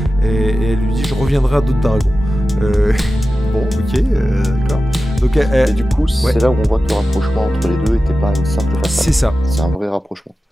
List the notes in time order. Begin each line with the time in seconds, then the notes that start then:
Already playing: D3 G3 A#3 A4
0.05 G1 E4, kick
1.04 snare
1.27 G1, kick
2.01 A1 C3 A3, kick, closed hi-hat
2.49 closed hi-hat
2.74 A1, kick, closed hi-hat
2.98 snare, closed hi-hat
3.22 closed hi-hat
3.71 E2, closed hi-hat
3.84 A1
3.96 A1 G4, kick, closed hi-hat
4.45 closed hi-hat
4.69 closed hi-hat
4.93 snare, closed hi-hat
5.18 A1, kick, closed hi-hat
5.67 closed hi-hat
5.91 C2 D3 G3 C4 E4 A#4, kick, closed hi-hat
6.40 closed hi-hat
6.64 C2, kick, closed hi-hat
6.89 snare, closed hi-hat
7.13 closed hi-hat
7.62 closed hi-hat
7.86 C2, kick, closed hi-hat
8.35 closed hi-hat
8.60 closed hi-hat
8.84 snare, closed hi-hat
9.08 C2, kick, closed hi-hat
9.57 closed hi-hat